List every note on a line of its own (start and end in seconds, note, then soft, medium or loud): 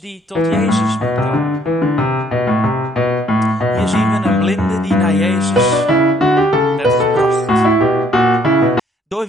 0.35 0.51 E3 medium
0.52 0.68 G2 medium
0.68 0.88 A2 medium
1.01 1.17 B2 medium
1.18 1.33 C3 medium
1.33 1.53 D3 medium
1.66 1.81 E3 medium
1.82 1.98 D3 medium
1.98 2.18 C3 medium
2.31 2.47 B2 medium
2.47 2.63 A2 medium
2.64 2.84 C3 medium
2.96 3.16 B2 medium
3.28 3.48 A2 medium
3.60 3.76 B2 medium
3.77 3.92 F#2 medium
3.93 4.13 A2 medium
4.25 4.45 G2 medium
4.58 4.78 F#2 medium
4.90 5.53 G2 medium
5.56 5.76 B2 medium
5.56 5.71 B4 medium
5.72 5.87 D4 medium
5.88 6.08 C#3 medium
5.88 6.08 E4 medium
6.21 6.40 D3 medium
6.21 6.36 F#4 medium
6.37 6.52 G4 medium
6.53 6.72 C#3 medium
6.53 6.72 A4 medium
6.85 7.47 B2 medium
6.85 7.00 B4 medium
7.00 7.16 A4 medium
7.17 7.36 G4 medium
7.48 7.68 A2 medium
7.48 7.64 F#4 medium
7.65 7.80 E4 medium
7.81 8.00 B2 medium
7.81 8.00 G4 medium
8.13 8.33 A#2 medium
8.13 8.33 F#4 medium
8.44 8.60 C#3 medium
8.44 8.65 E4 medium
8.61 8.77 B2 medium